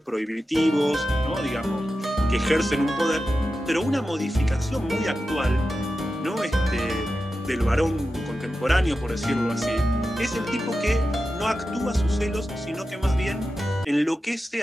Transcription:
0.54 nylon-string guitar C3 G3 A#3 D#4, cavaquinho A#4, pandeiro, shaker, surdo
0.69 pandeiro, shaker
0.80 nylon-string guitar G3 A#3 D#4, pandeiro, shaker
0.93 cavaquinho C5, pandeiro, shaker, surdo
1.08 nylon-string guitar G2 C3, pandeiro, shaker, surdo
1.23 nylon-string guitar G3 A#3 D#4, pandeiro, shaker, surdo
1.34 cavaquinho D5, pandeiro
1.47 pandeiro, shaker, surdo
1.62 nylon-string guitar C3 G3 A#3 D#4, pandeiro, shaker, surdo
1.78 pandeiro, shaker
1.89 pandeiro
2.02 cavaquinho D#5, pandeiro, shaker
2.17 nylon-string guitar G2 A#2 G3 A#3 D#4, pandeiro, shaker, surdo
2.32 pandeiro, shaker
2.44 nylon-string guitar G3 A#3 D#4, cavaquinho C5, pandeiro, shaker, surdo
2.56 nylon-string guitar G#3 C4 F4, pandeiro, shaker, surdo
2.72 nylon-string guitar C#3, pandeiro, shaker, surdo
2.87 cavaquinho C#5, pandeiro, shaker
2.98 nylon-string guitar G#3 C4 F4, cavaquinho C5, pandeiro, shaker
3.12 pandeiro, shaker, surdo
3.26 nylon-string guitar G#2 C#3, pandeiro, shaker, surdo
3.40 nylon-string guitar G#3 C4 F4, pandeiro, shaker, surdo
3.53 pandeiro
3.66 pandeiro, shaker, surdo
3.80 nylon-string guitar G#2 C#3 G#3 C4 F4, pandeiro, shaker, surdo
3.96 pandeiro, shaker
4.07 pandeiro
4.19 nylon-string guitar G#3 C4 F4, pandeiro, shaker
4.35 nylon-string guitar A2 G#3 C4 F4, pandeiro, shaker, surdo
4.50 pandeiro, shaker
4.61 pandeiro, shaker, surdo
4.74 nylon-string guitar G3 C4 D#4, pandeiro, shaker, surdo
4.90 nylon-string guitar G#2, cavaquinho A#4, pandeiro, shaker, surdo
5.04 pandeiro, shaker
5.16 nylon-string guitar G3 C4 D#4, pandeiro, shaker
5.28 nylon-string guitar G3 C4 D#4, cavaquinho C5, pandeiro, shaker, surdo
5.44 nylon-string guitar G#2 D#3, pandeiro, shaker, surdo
5.58 nylon-string guitar G3 C4 D#4, pandeiro, shaker, surdo
5.70 cavaquinho D5, pandeiro
5.83 pandeiro, shaker, surdo
5.98 nylon-string guitar G#2 D#3 G3 C4 D#4, pandeiro, shaker, surdo
6.13 pandeiro, shaker
6.24 pandeiro, shaker
6.37 cavaquinho D#5, pandeiro, shaker
6.52 nylon-string guitar F#2 D#3 G3 C4 D#4, cavaquinho C5, pandeiro, shaker, surdo
6.66 cavaquinho D5, pandeiro, shaker
6.78 cavaquinho D#5, pandeiro, shaker
6.90 nylon-string guitar F3 B3 D4, cavaquinho D5, pandeiro, shaker, surdo
7.06 nylon-string guitar G2, pandeiro, shaker, surdo
7.21 pandeiro, shaker
7.32 nylon-string guitar F3 B3 D4, pandeiro, shaker
7.45 pandeiro, shaker, surdo
7.60 nylon-string guitar G2 D3, pandeiro, shaker, surdo
7.75 nylon-string guitar F3 B3 D4, pandeiro, shaker, surdo
7.86 pandeiro, shaker
7.98 pandeiro, shaker, surdo
8.14 nylon-string guitar G2 D3 F3 B3 D4, pandeiro, shaker, surdo
8.29 pandeiro, shaker
8.40 pandeiro
8.54 nylon-string guitar F3 B3 D4, pandeiro, shaker
8.69 nylon-string guitar D3 F3 B3 D4, pandeiro, shaker, surdo
8.84 pandeiro, shaker
8.96 pandeiro, surdo
9.08 nylon-string guitar F3 G#3 D4, pandeiro, shaker, surdo
9.23 nylon-string guitar A#2, cavaquinho F5, pandeiro, shaker, surdo
9.38 pandeiro, shaker
9.50 nylon-string guitar F3 G#3 D4, pandeiro, shaker
9.62 cavaquinho D#5, pandeiro, shaker, surdo
9.77 nylon-string guitar F2 A#2, pandeiro, shaker, surdo
9.92 nylon-string guitar F3 G#3 D4, pandeiro, shaker, surdo
10.03 cavaquinho D5, pandeiro, shaker
10.16 cavaquinho C5, pandeiro, shaker, surdo
10.32 nylon-string guitar A#2 F3 G#3 D4, pandeiro, shaker, surdo
10.47 cavaquinho A#4, pandeiro, shaker
10.58 nylon-string guitar F3 G#3 D4, cavaquinho D5, pandeiro
10.71 cavaquinho D#5, pandeiro, shaker
10.87 nylon-string guitar C3, pandeiro, shaker, surdo
11.01 nylon-string guitar F3 G#3 D4, pandeiro, shaker
11.14 cavaquinho F5, pandeiro
11.25 pandeiro, shaker, surdo
11.40 nylon-string guitar F2 F3 G#3 D#4 G4, pandeiro, shaker, surdo
11.55 pandeiro, shaker
11.66 nylon-string guitar G#3 D#4 G4, pandeiro
11.79 nylon-string guitar G#3 D#4 G4, pandeiro, shaker, surdo
11.95 nylon-string guitar F2 C3, pandeiro, shaker, surdo
12.09 nylon-string guitar G#3 D#4 G4, pandeiro, shaker, surdo
12.20 pandeiro
12.34 pandeiro, shaker, surdo
12.49 nylon-string guitar C3 F3 G#3 D#4 G4, pandeiro, shaker, surdo
12.63 pandeiro, shaker
12.74 pandeiro, shaker
12.87 pandeiro, shaker
13.02 nylon-string guitar C3 G#3 D#4 G4, pandeiro, shaker, surdo
13.17 pandeiro, shaker
13.29 nylon-string guitar G#3 D#4 G4, pandeiro, shaker, surdo
13.41 nylon-string guitar F3 B3 D4, pandeiro, shaker, surdo
13.57 nylon-string guitar G2, cavaquinho B4, pandeiro, shaker, surdo
13.71 pandeiro, shaker

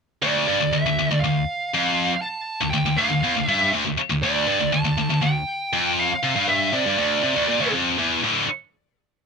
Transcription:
0.22 distorted electric guitar D2, lead electric guitar D5
0.48 distorted electric guitar G2
0.61 distorted electric guitar D2
0.72 distorted electric guitar D2, lead electric guitar E5
0.86 distorted electric guitar D2
0.99 distorted electric guitar D2
1.11 distorted electric guitar D2
1.21 distorted electric guitar D2, lead electric guitar F5
1.74 distorted electric guitar F2
2.22 lead electric guitar A5
2.61 distorted electric guitar D2
2.70 distorted electric guitar D2, lead electric guitar G5
2.86 distorted electric guitar D2
2.97 distorted electric guitar D2, lead electric guitar F5
3.11 distorted electric guitar D2
3.24 distorted electric guitar E2
3.37 distorted electric guitar D2
3.47 distorted electric guitar G2, lead electric guitar E5
3.74 distorted electric guitar D2
3.86 distorted electric guitar D2
3.98 muted distorted electric guitar stroke
4.10 distorted electric guitar D2
4.22 distorted electric guitar D2, lead electric guitar D5
4.48 distorted electric guitar G2
4.60 distorted electric guitar D2
4.72 distorted electric guitar D2, lead electric guitar A5
4.85 distorted electric guitar D2
4.98 distorted electric guitar D2
5.10 distorted electric guitar D2
5.22 distorted electric guitar D2, lead electric guitar G5
5.73 distorted electric guitar F2
5.99 lead electric guitar F5
6.23 distorted electric guitar C3
6.36 distorted electric guitar G2
6.48 lead electric guitar E5
6.73 distorted electric guitar C3, lead electric guitar D5
6.86 distorted electric guitar G2
6.98 distorted electric guitar D2
7.23 distorted electric guitar C3
7.36 distorted electric guitar D2
7.49 distorted electric guitar A#2
7.61 distorted electric guitar D2
7.74 distorted electric guitar F2
7.99 distorted electric guitar E2
8.24 distorted electric guitar D2 A2 D3

